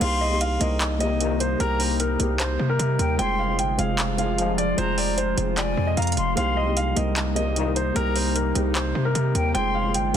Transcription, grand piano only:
0.01 F5
0.21 D#5
0.41 F5
0.61 D#5
1.00 D#5
1.40 C5
1.60 A#4
1.80 C5
2.00 A#4
2.20 A#4
2.39 C5
2.69 A#4
3.19 G5
3.39 F5
3.59 G5
3.79 F5
4.18 F5
4.58 D5
4.78 C5
4.98 D5
5.18 C5
5.37 C5
5.57 D5
5.87 D#5
5.97 F5
6.37 F5
6.57 D#5
6.77 F5
6.97 D#5
7.36 D#5
7.76 C5
7.96 A#4
8.16 C5
8.36 A#4
8.55 A#4
8.75 C5
9.05 A#4
9.55 G5
9.75 F5
9.95 G5

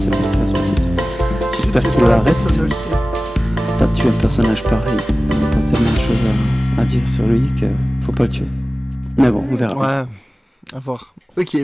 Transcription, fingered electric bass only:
Already playing: G2
0.77 F2
1.63 C2
2.49 D2
3.36 A1
4.23 G1
5.09 D2
5.96 C2

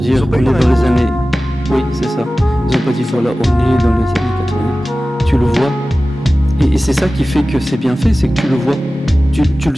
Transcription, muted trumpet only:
0.63 F4
1.70 G#4
2.04 G#4
2.26 A#4
2.40 G#4
3.46 F4
4.16 F#4
4.51 G#4
4.88 A#4
5.43 A#4
5.57 G#4

